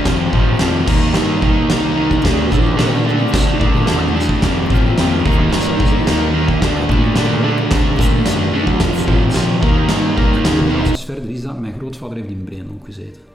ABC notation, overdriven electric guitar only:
X:1
M:4/4
L:1/8
Q:1/4=110
K:Dphr
V:1 name="Overdriven electric guitar"
[F,,C,F,] [F,,C,F,] [F,,C,F,] [E,B,E] [E,B,E] [E,B,E] [E,B,E] [E,B,E] | [D,A,D] [D,A,D] [D,A,D] [D,A,D] [D,A,D] [D,A,D] [D,A,D] [D,A,D] | [F,,C,F,] [F,,C,F,] [F,,C,F,] [E,B,E] [E,B,E] [E,B,E] [E,B,E] [E,B,E] | [D,A,D] [D,A,D] [D,A,D] [D,A,D] [D,A,D] [D,A,D] [D,A,D] [D,A,D] |
[F,,C,F,] [F,,C,F,] [F,,C,F,] [E,B,E] [E,B,E] [E,B,E] [E,B,E] [E,B,E] |]